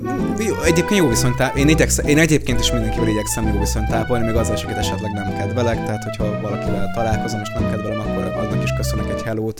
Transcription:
Already playing: upright bass A2
0.04 accordion F#4
0.17 upright bass F#2, steel-string acoustic guitar E3 A3 C4 E4 A4, accordion G4
0.50 accordion A#4
0.63 upright bass E2, steel-string acoustic guitar E3 B3 E4 G4 B4, accordion B4
0.93 steel-string acoustic guitar B3 E4 G4, muted upright bass stroke
1.09 upright bass C2, steel-string acoustic guitar E3 B3 E4 G4 B4
1.40 accordion A4, muted upright bass stroke
1.55 upright bass B1, steel-string acoustic guitar E3 B3 E4 G4 B4, accordion G4
2.02 upright bass A1, steel-string acoustic guitar E3 B3 E4 G4 B4
2.48 upright bass G1, steel-string acoustic guitar E3 B3 E4 G4 B4
2.52 accordion B4
2.67 accordion E5
2.80 steel-string acoustic guitar B3 E4 G4, accordion G5
2.95 upright bass A1, steel-string acoustic guitar E3 B3 E4 G4 B4, accordion B5
3.29 accordion A5
3.42 upright bass B1, steel-string acoustic guitar E3 B3 E4 G4 B4, accordion G5
3.60 accordion A5
3.75 accordion G5
3.88 upright bass D#2, steel-string acoustic guitar E3 B3 E4 G4 B4
3.92 accordion F#5
4.22 accordion E5
4.34 upright bass E2, steel-string acoustic guitar E3 B3 E4 G4 B4, accordion D#5
4.65 steel-string acoustic guitar B3 E4 G4, accordion F#5
4.81 upright bass F#2, steel-string acoustic guitar E3 B3 E4 G4 B4, accordion A5
5.14 accordion F#5
5.26 upright bass G2, steel-string acoustic guitar E3 B3 E4 G4 B4, accordion G5
5.61 accordion A5
5.72 upright bass A2, steel-string acoustic guitar E3 B3 E4 G4 B4
5.77 accordion G5
5.92 accordion F#5
6.06 accordion E5
6.19 steel-string acoustic guitar B2 F#3 A3 D#4 F#4 B4, upright bass B2, accordion D#5
6.48 steel-string acoustic guitar A3 D#4 F#4, accordion E5
6.65 upright bass F#2, steel-string acoustic guitar B2 F#3 A3 D#4 F#4 B4, accordion F5
6.96 accordion G5
7.11 upright bass A2, steel-string acoustic guitar B2 F#3 A3 D#4 F#4 B4, accordion F#5
7.43 accordion E5
7.58 upright bass F#2, steel-string acoustic guitar B2 F#3 A3 D#4 F#4 B4, accordion D#5
7.88 accordion D5, muted upright bass stroke
8.03 upright bass B1, steel-string acoustic guitar B2 F#3 A3 D#4 F#4 B4, accordion D#5
8.35 steel-string acoustic guitar A3 D#4 F#4, accordion D5
8.50 upright bass C2, steel-string acoustic guitar B2 F#3 A3 D#4 F#4 B4, accordion D#5
8.68 accordion E5
8.84 accordion D5
8.96 upright bass D2, steel-string acoustic guitar B2 F#3 A3 D#4 F#4 B4

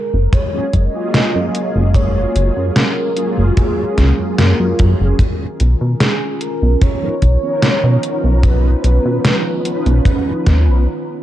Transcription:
Already playing: ambient pad G#3 A#4, soft synth lead A#4
0.14 analog synth bass F#1
0.33 soft synth lead C#5, kick, closed hi-hat
0.53 analog polysynth F#3 A#3 C#4 F4 G#4
0.73 analog synth bass F#1, soft synth lead D#5, kick, closed hi-hat
0.93 analog polysynth F#3 A#3 C#4 F4 G#4
1.14 snare, closed hi-hat
1.35 analog synth bass F#2
1.55 closed hi-hat
1.76 analog synth bass F#1
1.94 analog polysynth F#3 A#3 C#4 F4 G#4, soft synth lead C#5, kick, closed hi-hat
2.36 analog synth bass F#1, closed hi-hat
2.57 analog synth bass F#2
2.76 soft synth lead A#4, snare, closed hi-hat
3.15 analog polysynth F#3 A#3 C#4 F4 G#4, closed hi-hat
3.38 analog synth bass F#1
3.57 soft synth lead G#4, kick, closed hi-hat
3.98 analog synth bass C#2, kick, snare, closed hi-hat
4.19 analog synth bass F#2
4.38 analog synth bass F#2, soft synth lead A#4, snare, closed hi-hat
4.60 analog synth bass F#2
4.79 analog synth bass F#2, kick, closed hi-hat
5.00 analog synth bass F#1
5.19 ambient pad D#3 C#4 F4 A#5, kick, closed hi-hat
5.60 analog synth bass B1, closed hi-hat
5.81 analog synth bass B2
6.00 soft synth lead G#4, snare, closed hi-hat
6.41 soft synth lead A#4, closed hi-hat
6.62 analog synth bass B1
6.81 soft synth lead C#5, kick, closed hi-hat
7.02 analog polysynth F3 B3 C#4 D#4 A#4
7.22 analog synth bass B1, kick, closed hi-hat
7.42 analog polysynth F3 B3 C#4 D#4 A#4
7.62 snare, closed hi-hat
7.84 analog synth bass B2
8.03 closed hi-hat
8.24 analog synth bass B1
8.43 analog polysynth F3 B3 C#4 D#4 B4, soft synth lead B4, kick, closed hi-hat
8.84 analog synth bass B1, closed hi-hat
9.05 analog synth bass B2
9.25 snare, closed hi-hat
9.64 analog polysynth F3 B3 C#4 D#4 B4, closed hi-hat
9.86 analog synth bass B1, closed hi-hat
10.05 kick, closed hi-hat
10.46 analog synth bass D#2, kick, snare, closed hi-hat
10.68 analog synth bass B1

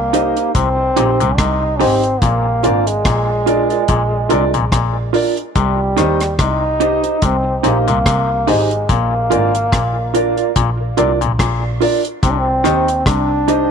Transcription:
Already playing: double bass C2, trombone A#3
0.13 clean electric guitar D#4 G4 C5, upright piano D#4 G4 C5 D#5, closed hi-hat
0.36 clean electric guitar D#4 G4 C5, closed hi-hat
0.55 double bass C2, clav C3, trombone C4, kick, closed hi-hat
0.79 upright piano C5 D#5
0.96 double bass A#1, clav A#2, clean electric guitar D#4 G4 C5, upright piano D#4 G4 C5 D#5, closed hi-hat
1.20 double bass C2, clav C3, closed hi-hat
1.38 double bass C2, clav C3, trombone D#4, kick, cross-stick, closed hi-hat
1.79 double bass G#1, clav G#2, trombone C4, clean electric guitar D#4 G4 C5, upright piano D#4 G4 C5 D#5, open hi-hat
2.03 closed hi-hat
2.21 double bass A#1, clav A#2, trombone A#3, kick, closed hi-hat
2.63 double bass G#1, clav G#2, upright piano D4 F4 A#4 D5, clean electric guitar F4 A#4 D5, closed hi-hat
2.87 trombone G#3, closed hi-hat
3.05 double bass A#1, clav A#2, kick, cross-stick, closed hi-hat
3.46 upright piano D4 F4 A#4 D5, clean electric guitar F4 A#4 D5, closed hi-hat
3.70 clean electric guitar F4 A#4 D5, closed hi-hat
3.88 double bass A#1, clav A#2, kick, closed hi-hat
4.13 upright piano A#4 D5
4.29 double bass C2, clav C3, upright piano D4 F4 A#4 D5, clean electric guitar F4 A#4 D5, closed hi-hat
4.54 double bass A#1, clav A#2, closed hi-hat
4.72 double bass A#1, clav A#2, kick, cross-stick, closed hi-hat
5.13 upright piano D4 F4 A#4 D5, clean electric guitar F4 A#4 D5, open hi-hat
5.36 muted clean electric guitar stroke, closed hi-hat
5.56 double bass C2, clav C3, trombone G3, kick, closed hi-hat
5.96 double bass D#2, clav D#3, clean electric guitar D#4 G4 C5, upright piano D#4 G4 C5 D#5, cross-stick, closed hi-hat
6.20 cross-stick, closed hi-hat
6.39 double bass C2, clav C3, trombone D#4, kick, cross-stick, closed hi-hat
6.80 clean electric guitar D#4 G4 C5, upright piano D#4 G4 C5 D#5, closed hi-hat
7.03 clean electric guitar D#4 G4 C5, closed hi-hat
7.22 double bass C2, clav C3, trombone C4, kick, closed hi-hat
7.46 upright piano C5 D#5
7.59 trombone C4
7.63 double bass A#1, clav A#2, trombone A#3, clean electric guitar D#4 G4 C5, upright piano D#4 G4 C5 D#5, closed hi-hat
7.88 double bass C2, clav C3, closed hi-hat
8.06 double bass C2, clav C3, kick, cross-stick, closed hi-hat
8.47 double bass G#1, clav G#2, trombone G#3, clean electric guitar D#4 G4 C5, upright piano D#4 G4 C5 D#5, open hi-hat
8.71 closed hi-hat
8.89 double bass A#1, clav A#2, trombone A#3, kick, closed hi-hat
9.30 double bass G#1, clav G#2, upright piano D4 F4 A#4 D5, clean electric guitar F4 A#4 D5, closed hi-hat
9.55 closed hi-hat
9.72 double bass A#1, clav A#2, kick, cross-stick, closed hi-hat
10.14 upright piano D4 F4 A#4 D5, clean electric guitar F4 A#4 D5, closed hi-hat
10.37 clean electric guitar F4 A#4 D5, closed hi-hat
10.56 double bass A#1, clav A#2, kick, closed hi-hat
10.80 upright piano A#4 D5
10.97 double bass C2, clav C3, upright piano D4 F4 A#4 D5, clean electric guitar F4 A#4 D5, closed hi-hat
11.21 double bass A#1, clav A#2, closed hi-hat
11.39 double bass A#1, clav A#2, kick, cross-stick, closed hi-hat
11.81 upright piano D4 F4 A#4 D5, clean electric guitar F4 A#4 D5, open hi-hat
12.04 muted clean electric guitar stroke, closed hi-hat
12.23 double bass C2, clav C3, trombone C4, kick, closed hi-hat
12.31 trombone D4
12.39 trombone C4
12.64 double bass D#2, clav D#3, clean electric guitar D#4 G4 C5, upright piano D#4 G4 C5 D#5, cross-stick, closed hi-hat
12.88 closed hi-hat
13.06 double bass C2, clav C3, trombone D4, kick, cross-stick, closed hi-hat
13.48 upright piano D#4 G4 C5 D#5, clean electric guitar D#4 G4 C5, closed hi-hat

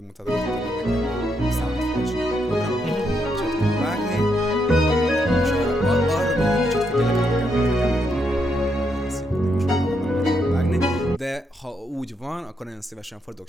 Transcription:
0.26 double bass section B1, cello section B2, viola section D#4, clarinet G#4, violin section D#5 B5
0.46 viola section B3, clarinet F#4, violin section B4 F#5
0.65 viola section D#4, clarinet A#4, violin section D#5 B5
0.84 double bass section A#1, cello section A#2, viola section A#3, clarinet G#4, violin section C#5 E5
1.03 viola section C#4, violin section A#4 F#5
1.13 clarinet F#4
1.21 viola section A#3, clarinet E4, violin section C#5 E5
1.40 double bass section B1, cello section B2, clarinet D#4, viola section D#4, violin section D#5 B5
1.59 viola section B3, clarinet C#4, violin section B4 F#5
1.77 viola section D#4, clarinet D#4, violin section D#5 B5
1.95 double bass section B1, cello section B2, viola section B3, clarinet F#4, violin section B4 F#5
2.13 viola section D#4, violin section D#5 B5
2.31 viola section B3, violin section B4 F#5
2.50 double bass section G#1, cello section G#2, viola section G#3, clarinet G#4, violin section D#5 G#5
2.68 viola section B3, clarinet F#4, violin section B4 B5
2.87 viola section G#3, clarinet A#4, violin section D#5 G#5
3.05 double bass section G1, cello section G2, viola section D#4, clarinet G#4, violin section D#5 G5
3.23 viola section C#4, violin section C#5 A#5
3.34 clarinet G4
3.42 viola section D#4, clarinet E4, violin section D#5 G5
3.60 double bass section G#1, cello section G#2, viola section G#3, clarinet D#4, violin section D#5 G#5
3.78 viola section B3, clarinet C#4, violin section B4 B5
3.96 viola section G#3, clarinet D#4, violin section D#5 G#5
4.14 double bass section G#1, cello section G#2, viola section B3, clarinet G#4, violin section B4 B5
4.33 viola section G#3, violin section D#5 G#5
4.52 viola section B3, violin section B4 B5
4.70 cello section D#2, double bass section D#2, viola section D#4, clarinet B4, violin section D#5 D#6
4.88 viola section B3, clarinet A#4, violin section F#5 B5
5.06 viola section D#4, clarinet C#5, violin section D#5 D#6
5.26 double bass section F1, cello section F2, viola section B3, clarinet B4, violin section C#5 F5
5.45 viola section C#4, violin section B4 G#5
5.55 clarinet A#4
5.63 viola section B3, clarinet G#4, violin section C#5 F5
5.81 double bass section F#1, cello section F#2, viola section A#3, clarinet B4, violin section C#5 A#5
6.01 viola section C#4, clarinet A#4, violin section A#4 F#5
6.18 viola section A#3, clarinet C#5, violin section C#5 A#5
6.37 double bass section G#1, cello section G#2, viola section G#3, clarinet B4, violin section F5 G#5
6.57 viola section B3, violin section F5 G#5
6.66 clarinet A#4
6.74 viola section G#3, clarinet G#4, violin section F5 G#5
6.93 double bass section A#1, cello section A#2, viola section C#4, clarinet G#4, violin section C#5 F#5
7.12 clarinet F#4
7.30 clarinet A#4
7.49 double bass section B1, cello section B2, viola section B3, clarinet G#4, violin section D#5 F#5
7.69 clarinet F#4
7.81 viola section A#3
7.90 clarinet D#4
8.10 double bass section C#2, cello section C#3, viola section G#3, clarinet F4, violin section C#5
9.30 double bass section F#1, timpani F#2, cello section F#2, french horn section A#3 C#4, clarinet F#4
9.68 viola section A#3, clarinet G#4, violin section F#5 A#5
9.86 double bass section F#1, cello section F#2, french horn section B3 D#4, clarinet A#4
10.05 clarinet B4
10.24 viola section D#4, clarinet A#4, violin section F#5 B5
10.42 double bass section F1, cello section F2, french horn section C#4, clarinet G#4
10.70 clarinet F#4
10.80 viola section C#4, clarinet F4, violin section G#5 B5
10.99 double bass section F1, cello section F2, clarinet G#4

